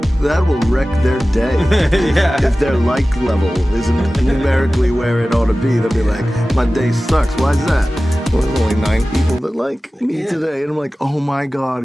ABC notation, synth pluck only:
X:1
M:4/4
L:1/16
Q:1/4=102
K:Eb
V:1 name="Synth pluck"
z4 [G,=B,DG]2 z2 [G,B,DG]3 z2 [G,B,DF]3 | z2 [G,B,EG]2 z2 [G,B,EG]3 z2 [G,B,EG]2 z2 [G,B,EG] | z4 [F,B,EF]2 z2 [F,B,EA]3 z2 [F,B,EF]3 | z2 [G,B,EG]2 z2 [G,B,EG]3 z2 [G,B,EF]2 z2 [G,B,EG] |]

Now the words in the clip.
that will wreck their day if, if their like level isn't numerically where it ought to be. They'll be like, "My day sucks." Why is mm-hmm. that? Well, there's only nine people that like me today, and I'm like, "Oh my god,